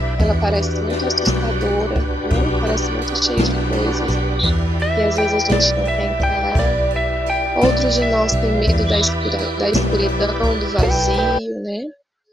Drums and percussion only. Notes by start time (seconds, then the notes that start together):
0.19 kick, ride
0.55 ride
0.90 snare, ride
1.25 snare, ride
1.60 ride
1.95 kick, ride
2.30 kick, snare, ride
2.66 ride
3.01 ride
3.37 snare, ride
3.72 ride
4.08 ride
4.43 kick, ride
4.79 ride
5.15 ride
5.49 snare, ride
5.85 ride
6.20 kick, ride
6.55 kick, snare, ride
6.90 ride
7.26 ride
7.61 snare, ride
7.97 ride
8.33 ride
8.67 kick, ride
9.02 ride
9.38 ride
9.73 snare, ride
10.08 ride
10.43 kick, ride
10.78 kick, ride
11.14 ride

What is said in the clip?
ela parece muito assustadora, né? Parece muito cheia de coisas que às vezes a gente não quer encarar. Outros de nós têm medo da, escura, da escuridão, do vazio, né?